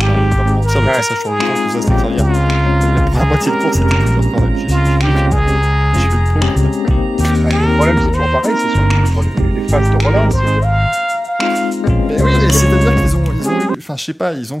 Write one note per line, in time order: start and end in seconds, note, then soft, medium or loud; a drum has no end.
0.00 0.85 G#1 medium
0.00 0.11 G#3 medium
0.00 0.12 C4 medium
0.00 0.13 D#4 medium
0.00 0.14 G4 medium
0.00 0.63 G4 loud
0.00 13.75 A#5 medium
0.00 finger snap medium
0.00 shaker soft
0.15 0.29 G#3 medium
0.15 0.29 C4 medium
0.15 0.30 D#4 medium
0.15 0.30 G4 loud
0.32 kick loud
0.32 shaker medium
0.45 0.55 G#3 medium
0.45 0.55 C4 medium
0.45 0.56 D#4 medium
0.45 0.56 G#4 medium
0.45 shaker soft
0.62 1.29 A#4 loud
0.62 shaker soft
0.94 shaker medium
1.09 shaker soft
1.25 1.73 G#4 loud
1.25 shaker soft
1.39 1.83 G#3 medium
1.39 1.83 C4 medium
1.39 1.84 D#4 medium
1.39 1.84 F4 medium
1.39 finger snap medium
1.56 shaker medium
1.72 shaker soft
1.84 1.98 A#1 medium
1.84 2.60 G#3 medium
1.84 2.61 C4 medium
1.84 kick loud
1.84 shaker soft
1.89 2.63 C#4 medium
1.89 2.63 F4 medium
1.89 2.03 G4 loud
2.18 3.34 C#2 medium
2.18 3.18 F4 medium
2.18 shaker medium
2.34 shaker soft
2.50 finger snap medium
2.50 shaker soft
2.65 2.93 G#3 medium
2.65 2.93 C4 medium
2.65 2.94 C#4 medium
2.65 2.94 F4 medium
2.81 shaker medium
2.95 3.05 G#3 medium
2.95 3.05 C4 medium
2.95 3.06 C#4 medium
2.95 3.06 F4 medium
2.95 kick loud
2.95 shaker soft
3.13 3.48 G#4 medium
3.13 shaker soft
3.40 4.32 G#3 medium
3.40 4.33 C4 medium
3.40 4.34 C#4 medium
3.40 shaker medium
3.46 4.35 G4 medium
3.46 3.76 A#4 medium
3.60 shaker soft
3.75 4.06 F1 medium
3.75 4.21 A#4 medium
3.75 shaker soft
3.91 finger snap medium
4.06 4.26 A#1 loud
4.06 shaker medium
4.22 shaker soft
4.35 4.48 A#1 medium
4.35 5.11 G#3 medium
4.35 5.12 C4 medium
4.35 5.12 C#4 medium
4.35 kick loud
4.35 shaker soft
4.40 5.13 F4 medium
4.69 5.95 C#2 medium
4.69 5.04 F4 medium
4.69 shaker medium
4.85 shaker soft
5.01 5.34 G4 medium
5.01 finger snap medium
5.01 shaker soft
5.14 5.29 G#3 medium
5.14 5.29 C4 medium
5.14 5.30 C#4 medium
5.14 5.30 F4 loud
5.31 6.57 G#4 loud
5.31 kick loud
5.31 shaker medium
5.45 5.55 G#3 medium
5.45 5.55 C4 medium
5.45 5.56 C#4 medium
5.45 5.56 G4 loud
5.45 shaker soft
5.63 shaker soft
5.93 6.47 F1 medium
5.93 6.02 G#3 medium
5.93 6.02 C4 medium
5.93 6.03 C#4 medium
5.93 6.03 F4 medium
5.93 shaker medium
6.10 shaker soft
6.26 shaker soft
6.39 6.83 G#3 medium
6.39 6.83 C4 medium
6.39 6.84 C#4 medium
6.39 6.84 G4 loud
6.39 finger snap medium
6.56 6.66 C#2 medium
6.56 shaker medium
6.73 shaker soft
6.85 6.98 C2 medium
6.85 7.61 A#3 medium
6.85 7.62 C4 medium
6.85 7.63 D#4 medium
6.85 kick loud
6.85 shaker soft
6.91 7.64 G4 loud
7.19 8.35 D#2 medium
7.19 7.34 G4 medium
7.19 shaker medium
7.35 shaker soft
7.50 8.16 A#4 loud
7.50 finger snap medium
7.50 shaker soft
7.65 7.93 A#3 medium
7.65 7.93 C4 medium
7.65 7.94 D#4 medium
7.65 7.94 G4 medium
7.81 shaker medium
7.96 8.05 A#3 medium
7.96 8.06 C4 medium
7.96 8.06 D#4 medium
7.96 8.06 G4 medium
7.96 kick loud
7.96 shaker soft
8.13 8.47 C5 loud
8.13 shaker soft
8.43 9.04 A#3 medium
8.43 9.05 C4 medium
8.43 9.05 D#4 medium
8.43 9.07 A#4 loud
8.43 9.05 A#4 medium
8.43 shaker medium
8.60 shaker soft
8.75 9.06 G1 medium
8.75 shaker soft
8.90 finger snap medium
9.06 9.26 F1 loud
9.06 shaker medium
9.22 shaker soft
9.35 9.48 F1 medium
9.35 10.11 G#3 medium
9.35 10.11 C4 medium
9.35 10.13 D#4 medium
9.35 kick loud
9.35 shaker soft
9.40 10.13 G4 medium
9.69 10.85 G#1 medium
9.69 10.03 G4 medium
9.69 shaker medium
9.85 shaker soft
10.00 10.32 A#4 medium
10.00 finger snap medium
10.00 shaker soft
10.14 10.29 G#3 medium
10.14 10.29 C4 medium
10.14 10.30 D#4 medium
10.14 10.30 G4 loud
10.31 10.66 C5 loud
10.31 kick medium
10.31 shaker medium
10.45 10.55 G#3 medium
10.45 10.55 C4 medium
10.45 10.56 D#4 medium
10.45 10.56 G#4 loud
10.45 shaker soft
10.62 11.26 F5 loud
10.62 shaker soft
10.93 shaker medium
11.09 shaker soft
11.25 11.70 F5 medium
11.25 shaker soft
11.39 11.83 G#3 medium
11.39 11.83 C4 medium
11.39 11.84 D#4 medium
11.39 11.85 F4 medium
11.39 finger snap medium
11.56 shaker medium
11.72 shaker soft
11.84 11.97 A#1 medium
11.84 12.60 G#3 loud
11.84 12.61 C4 medium
11.84 12.62 C#4 medium
11.84 kick loud
11.84 shaker soft
11.89 12.63 F4 loud
12.18 13.34 C#2 medium
12.18 12.52 C5 loud
12.18 shaker medium
12.34 shaker soft
12.50 13.13 C#5 loud
12.50 finger snap medium
12.50 shaker soft
12.64 12.92 G#3 medium
12.64 12.93 C4 medium
12.64 12.93 C#4 medium
12.64 12.94 F4 medium
12.81 shaker medium
12.95 13.04 G#3 medium
12.95 13.05 C4 medium
12.95 13.05 C#4 medium
12.95 13.06 F4 medium
12.95 kick loud
12.95 shaker soft
13.13 shaker soft
13.40 13.75 G#3 medium
13.40 13.75 C4 medium
13.44 13.75 C#4 medium
13.44 13.75 G4 medium
13.44 13.71 G#4 medium
13.44 shaker medium
13.60 shaker soft
13.69 13.75 C5 medium